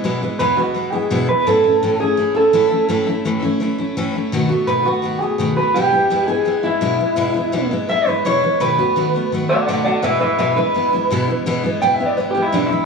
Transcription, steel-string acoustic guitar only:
\new Staff \with { instrumentName = "Steel-string acoustic guitar" } { \time 4/4 \key e \major \tempo 4 = 168 <e, b, e gis b e'>8 <e gis b e'>8 <e, b, e gis b e'>8 <e gis b e'>8 <e gis b e'>8 <e gis b e'>8 <e, b, e gis b e'>8 <e gis b e'>8 | <a, e a cis' e'>8 <a cis' e'>8 <a, e a cis' e'>8 <a cis' e'>8 <e a cis' e'>8 <a cis' e'>8 <a, e a cis' e'>8 <a cis' e'>8 | <a, e a cis' e'>8 <a cis' e'>8 <a, e a cis' e'>8 <a cis' e'>8 <e a cis' e'>8 <a cis' e'>8 <a, e a cis' e'>8 <a cis' e'>8 | <b, dis a b fis'>8 <a b fis'>8 <b, dis a b fis'>8 <a b fis'>8 <dis a b fis'>8 <a b fis'>8 <b, dis a b fis'>8 <a b fis'>8 |
<e, b, e gis b e'>8 <e gis b e'>8 <e, b, e gis b e'>8 <e gis b e'>8 <e gis b e'>8 <e gis b e'>8 <e, b, e gis b e'>8 <e gis b e'>8 | <e, b, e gis b e'>8 <e gis b e'>8 <e, b, e gis b e'>8 <e gis b e'>8 <e gis b e'>8 <e gis b e'>8 <e, b, e gis b e'>8 <e gis b e'>8 | <b, dis a b fis'>8 <a b fis'>8 <b, dis a b fis'>8 <a b fis'>8 <dis a b fis'>8 <a b fis'>8 <b, dis a b fis'>8 <a b fis'>8 | <e, b, e gis b e'>8 <e gis b e'>8 <e, b, e gis b e'>8 <e gis b e'>8 <e gis b e'>8 <e gis b e'>8 <e, b, e gis b e'>8 <e gis b e'>8 |
<e, b, e gis b e'>8 <e gis b e'>8 <e, b, e gis b e'>8 <e gis b e'>8 <e gis b e'>8 <e gis b e'>8 <e, b, e gis b e'>8 <e gis b e'>8 | }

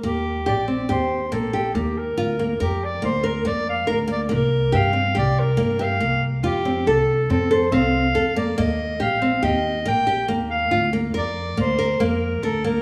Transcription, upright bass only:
\new Staff \with { instrumentName = "Upright bass" } { \clef bass \time 5/4 \key ees \lydian \tempo 4 = 140 ees,4 bes,,4 ees,4 bes,,4 ees,4 | d,4 f,4 d,4 f,4 d,4 | c,4 g,4 c,4 g,4 c,4 | f,4 c,4 f,4 c,4 f,4 |
ees,4 bes,,4 ees,4 bes,,4 ees,4 | d,4 f,4 d,4 f,4 d,4 | }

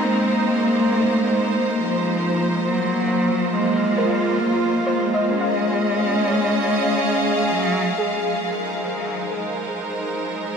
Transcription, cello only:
\new Staff \with { instrumentName = "Cello" } { \clef bass \time 3/4 \key aes \mixolydian \tempo 4 = 68 bes2 f4 | ges4 aes4 bes8 aes8~ | aes2~ aes8 ges8 | f4 ees4 f4 | }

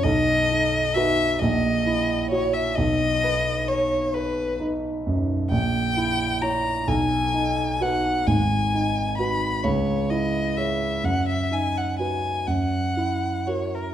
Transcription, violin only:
\new Staff \with { instrumentName = "Violin" } { \time 6/8 \key b \major \tempo 4. = 44 dis''4 e''8 dis''4 cis''16 e''16 | dis''4 cis''8 b'8 r4 | g''4 ais''8 gis''4 fis''8 | gis''4 b''8 cis''8 dis''8 e''8 |
fis''16 e''16 gis''16 fis''16 gis''8 fis''4 cis''16 ais'16 | }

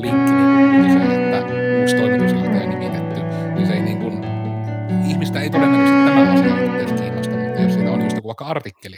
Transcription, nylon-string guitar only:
\new Staff \with { instrumentName = "Nylon-string guitar" } { \time 6/8 \key b \minor \tempo 4. = 44 b,16 b16 cis'16 fis16 d'16 b16 b,16 b16 cis'16 fis16 d'16 b16 | a,16 a16 d'16 fis16 e'16 a16 a,16 a16 d'16 fis16 e'16 a16 | b,16 b16 a16 fis16 d'16 b16 b,16 b16 a16 fis16 d'16 b16 | }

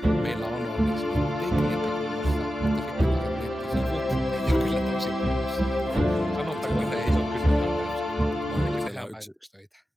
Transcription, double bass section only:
\new Staff \with { instrumentName = "Double bass section" } { \clef bass \time 4/4 \key d \minor \tempo 4 = 81 d,8 r8 d,8 d,8 d,8 r8 d,8 d,8 | c,8 r8 c,8 c,8 c,8 r8 c,8 c,8 | d,8 r8 d,8 d,8 d,8 r8 d,8 d,8 | }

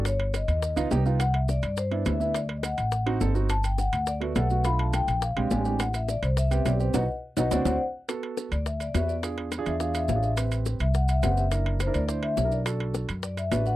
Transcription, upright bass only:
\new Staff \with { instrumentName = "Upright bass" } { \clef bass \time 4/4 \key g \major \tempo 4 = 210 g,,4. dis,4 cis,8 c,4~ | c,4. g,4. d,4~ | d,4. a,,4. g,,4~ | g,,4. d,4. b,,4~ |
b,,4. ais,,4 ais,,8 a,,4~ | a,,4. c,4. b,,4 | b,,8 r4 b,,8 d,8 d,8 r4 | \key d \mixolydian r4. d,4. e,4~ |
e,4. e,4. a,,4~ | a,,4. c,4. fis,,4~ | fis,,4. d,4. b,,4~ | b,,4. fis,4. a,,4 | }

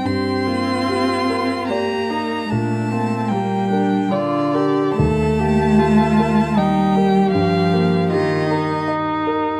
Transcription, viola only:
\new Staff \with { instrumentName = "Viola" } { \time 3/4 \key g \minor \tempo 4 = 76 g'8 f'4. g'8 ees'8 | d'8 c'8 bes8 d'8 f'8 g'8 | a'8 g'8 f'4 ees'8 g'8~ | g'4 f'8 ees'4. | }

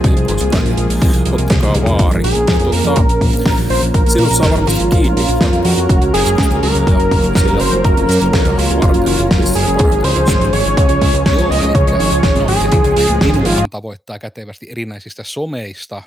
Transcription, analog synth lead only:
\new Staff \with { instrumentName = "Analog synth lead" } { \time 4/4 \key bes \minor \tempo 4 = 123 r1 | r8 aes'4 bes'4. bes'8 c''8 | bes'4. f'2 ges'8~ | ges'8 aes'4 bes'4. bes'8 c''8 |
bes'4. f'2 aes'8~ | aes'8 c''4 des''4. des''8 ees''8 | des''4. aes'2 f'8 | }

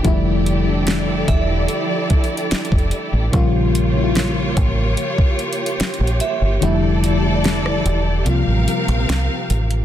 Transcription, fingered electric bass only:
\new Staff \with { instrumentName = "Fingered electric bass" } { \clef bass \time 4/4 \key f \major \tempo 4 = 73 f,,4. e,,8 r4 r16 f,,16 r16 a,,16 | bes,,4. a,,8 r4 r16 bes,,16 r16 g,,16 | f,,4. e,,8 c,16 a,,16 r16 bes,,16 c,16 r16 a,,8 | }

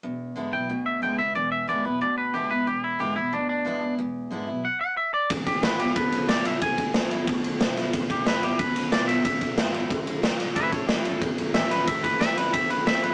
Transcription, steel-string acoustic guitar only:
\new Staff \with { instrumentName = "Steel-string acoustic guitar" } { \time 4/4 \key e \mixolydian \tempo 4 = 182 << { r4 <d gis b e'>8 <b e'>8 r4 <d gis b e'>8 <b e'>8 | r4 <d gis b e'>8 <b e'>8 r4 <d gis b e'>8 <b e'>8 | r4 <d gis b e'>8 <b e'>8 r4 <d gis b e'>8 <b e'>8 | r4 <d gis b e'>8 <b e'>8 r2 |
r4 <d gis b e'>8 <b e'>8 r4 <d gis b e'>8 <b e'>8 | r4 <d gis b e'>8 <b e'>8 r4 <d gis b e'>8 <b e'>8 | r4 <d gis b e'>8 <b e'>8 r4 <d gis b e'>8 <b e'>8 | r4 <d gis b e'>8 <b e'>8 r2 |
r4 <e g cis' e'>8 <cis' e'>8 r4 <e g cis' e'>8 <cis' e'>8 | r4 <e g c' e'>8 <c' e'>8 r4 <e g c' e'>8 <c' e'>8 | } \\ { e,2 b,2 | e,2 b,2 | e,2 b,2 | e,2 r2 |
e,2 b,2 | e,2 b,2 | e,2 b,2 | e,2 fis,4 gis,4 |
a,2 e,2 | a,2 e,2 | } >> }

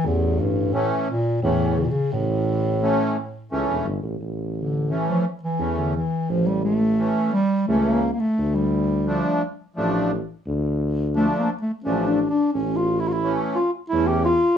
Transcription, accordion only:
\new Staff \with { instrumentName = "Accordion" } { \time 3/4 \tempo 4 = 86 r4 <e a cis'>8 r8 <e a cis'>8 r8 | r4 <e a cis'>8 r8 <e a cis'>8 r8 | r4 <e a cis'>8 r8 <e a cis'>8 r8 | r4 <e a cis'>8 r8 <e a cis'>8 r8 |
r4 <f a d'>8 r8 <f a d'>8 r8 | r4 <f a d'>8 r8 <f a d'>8 r8 | r4 <e a cis'>8 r8 <e a cis'>8 r8 | }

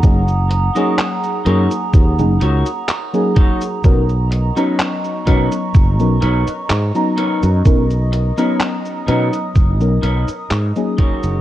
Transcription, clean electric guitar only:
\new Staff \with { instrumentName = "Clean electric guitar" } { \time 4/4 \key b \lydian \tempo 4 = 63 r8. <dis' fis' ais' cis''>16 r8 <dis' fis' ais' cis''>16 r8. <dis' fis' ais' cis''>16 r8. <dis' fis' ais' cis''>16 r16 | r8. <dis' ais' b' cis''>16 r8 <dis' ais' b' cis''>16 r8. <dis' ais' b' cis''>16 r8. <dis' ais' b' cis''>16 r16 | r8. <dis' ais' b' cis''>16 r8 <dis' ais' b' cis''>16 r8. <dis' ais' b' cis''>16 r8. <dis' fis' ais' cis''>8 | }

